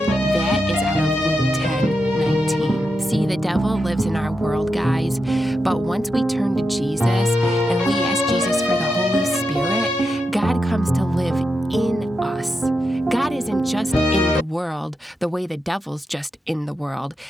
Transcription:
0.08 C2 D#5
0.52 G2
0.75 F5
0.95 D#3 D#5
1.39 C3
1.63 C5
1.83 G3 A#4
2.26 D#3
2.69 G3
3.13 D#3
3.55 C2
3.98 G#2
4.41 G#3
4.84 C3
5.27 C4
5.70 G#3
6.13 C4
6.56 G#3
7.00 A#2 A#4
7.43 F3
7.82 C#4 C#5
8.28 A#3
8.45 D#5
8.71 F4
9.13 C#4
9.34 C#5
9.55 F4 C#5
9.99 C#4
10.43 F2
10.88 C3
11.30 C4
11.73 G#3
12.18 F4
12.62 C4
13.07 F4
13.52 C4
13.93 D#2 D#3 D#4 G4 A#4 D#5
14.38 A#3 C5

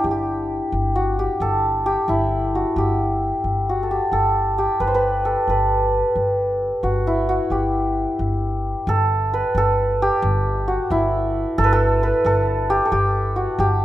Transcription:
Already playing: D4 E4
0.04 G1 G4
0.11 G4
0.72 G1
0.95 F#4
1.19 G4
1.40 G1 A4
1.86 G4
2.08 G1 E4
2.55 F#4
2.76 G1 G4
3.44 G1
3.69 F#4
3.83 A4
3.91 G4
4.12 G1 A4
4.58 G4
4.80 G1 B4
4.87 C5
4.94 B4
5.25 A4
5.47 G1 B4
6.16 G1
6.83 G1 F#4
7.07 E4
7.29 F#4
7.50 G1 G4
8.19 G1
8.87 G1 A4
9.34 B4
9.55 G1 A4
10.02 G4
10.22 G1
10.68 F#4
10.90 G1 E4
11.58 G1 A4
11.64 B4
11.73 A4
12.03 B4
12.25 G1 A4
12.70 G4
12.85 A4
12.92 G1 G4
13.36 F#4
13.59 G1 G4

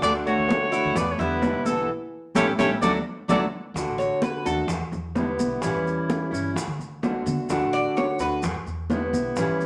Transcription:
Already playing: D4
0.01 D2 D3 A3 D4 F#4 D5, high bongo, high conga, maracas
0.26 A3 F#4 C#5, high bongo, high conga, maracas
0.38 D2
0.48 D3 A3 D4 F#4, high bongo, high conga, maracas
0.71 A3 D4 E4 F#4, high bongo, high conga, maracas
0.84 D2
0.95 E2 B3 B4 D5, muted steel-string acoustic guitar stroke, high bongo, high conga, low conga, maracas
1.12 A3 C#5
1.18 E2 D3 G3 B3 E4 B4, high conga, maracas
1.42 D3 G3 B3 E4, high bongo, low bongo, high conga, maracas
1.53 B1
1.66 E3 A4, high bongo, high conga, maracas
2.35 A1 G3 A3 C#4 E4 G4 A4 C#5, low bongo, high conga, maracas
2.58 A1 G3 A3 C#4 E4 G4 A4 C#5, low bongo, high conga, maracas
2.82 D2 F#3 A3 D4 F#4 A4 D5, low bongo, high conga, maracas
3.28 D2 F#3 A3 D4 F#4 A4 D5, low bongo, high conga, maracas
3.74 D2 D3 A3 D4 F#4, high bongo, high conga, maracas
3.86 A1
3.98 C#5, high bongo, high conga, maracas
4.22 B4, high bongo, high conga, maracas
4.45 D#2 A3 D4 F#4 A4, high bongo, high conga, maracas
4.68 E2, muted steel-string acoustic guitar stroke, high bongo, high conga, low conga, maracas
4.80 E3
4.92 E2, high conga, low conga, maracas
5.15 D3 G3 B3 E4, high bongo, low bongo, high conga, maracas
5.39 B1, high bongo, high conga, maracas
5.61 A1 E3 G3 C#4 E4, high bongo, maracas
5.74 E2
5.85 high bongo, high conga, maracas
6.10 high bongo, high conga, maracas
6.31 G1 G3 C#4 E4, high bongo, high conga, maracas
6.55 D2, muted steel-string acoustic guitar stroke, high bongo, high conga, maracas
6.67 D3
6.79 D2, high conga, maracas
7.02 D3 A3 D4 F#4, high bongo, low bongo, high conga, maracas
7.26 D3, high bongo, high conga, maracas
7.49 D2 D3 A3 D4 F#4, high bongo, high conga, maracas
7.62 A1
7.73 D5, high bongo, high conga, maracas
7.96 C#5, high bongo, high conga, maracas
8.19 D2 A3 D4 F#4 B4, high bongo, high conga, maracas
8.43 E2, muted steel-string acoustic guitar stroke, high bongo, high conga, low conga, maracas
8.54 E3
8.66 E2, high conga, maracas
8.90 D3 G3 B3 E4, high bongo, low bongo, high conga, maracas
9.13 B1, high bongo, high conga, maracas
9.36 A1 E3 G3 C#4 E4, high bongo, high conga, maracas
9.48 E2
9.61 high bongo, high conga, maracas

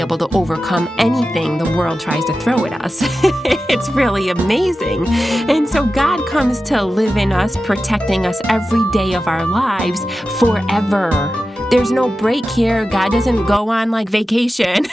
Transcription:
0.10 E4 G#4 B4, riq
0.30 A1 A3, riq
0.53 E4 A4 B4 C5
0.75 E4 A4 C5, riq
0.97 A2 E3 E4
1.19 E4 F4 A4 C5
1.38 F4
1.42 E4 A4 C5, riq
1.62 A1 E3 C5, riq
1.87 E4 A4 C5
2.07 E4 A4 C5, riq
2.11 B4 C5
2.33 A2 E3 A4 B4, riq
2.43 A4
2.52 E4 A4
2.56 A4 C5, riq
2.68 A4
2.76 E4 A4
2.81 C5
3.00 C2 C4 C5, riq
3.26 C5 D5 E5, riq
3.46 G2 C5 D5 E5
3.50 C5
3.69 C2 G3 D5, riq
3.80 D5
3.90 D5
3.96 C5 D5 E5
4.04 D5
4.10 D5
4.16 C5 D5 E5
4.23 D5
4.36 D#2 D#3 A#4, riq
4.62 D#4 G4 A#4, riq
4.80 C5
4.84 A#1 D#4 G4 A#4
5.05 D#2 A#3 A#4, riq
5.28 A#3 D#4 G4 A4
5.51 D#4 G4 A#4
5.71 G#1 G#3 C5, riq
5.95 G#4 A#4 C5 D5, riq
6.17 D#2 G#4 A#4 C5
6.31 F5
6.37 G#1 D#3 D#5, riq
6.66 G#4 A#4 C5
6.86 G#4 A#4 C5
7.06 C2 C4 A#4, riq
7.32 A#4 C5 E5, riq
7.54 G2 A#4 C5 E5
7.75 C2 G3 C5, riq
8.00 A#4 C5 E5
8.21 A#4 C5 E5
8.44 F2 F3 F5, riq
8.68 F4 G#4 C5 D5, riq
8.89 C2 F4 G#4 C5
9.10 F2 C3, riq
9.14 C5
9.34 F4 G#4 C5
9.39 D5
9.55 F4 G#4 C5
9.76 F#2 F#3 C5, riq
10.00 D4 F#4 C5, riq
10.21 A1 D4 F#4 C5
10.26 C5
10.43 F#2 F#3 B4, riq
10.62 B4
10.68 D4 F#4 A4 C5
10.88 D4 F#4 C5
11.11 G2 G3 C5, riq
11.34 D4 G4 B4 D5, riq
11.56 D2 D4 G4 B4
11.77 G2 D3 G4, riq
12.02 D4 G4 A4 B4
12.23 D4 G4 B4
12.43 C2 C3 C5, riq
12.69 C4 E4 B4 E5
12.89 G2 C4 E4 B4 D5, riq
13.09 C2 G3 A4, riq
13.13 C5
13.21 C5
13.31 C4 E4 B4 C5, riq
13.37 G4 C5
13.45 C5
13.52 C4 C5

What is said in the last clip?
able to overcome anything the world tries to throw at us. it's really amazing. And so, God comes to live in us, protecting us every day of our lives forever. There's no break here. God doesn't go on like vacation.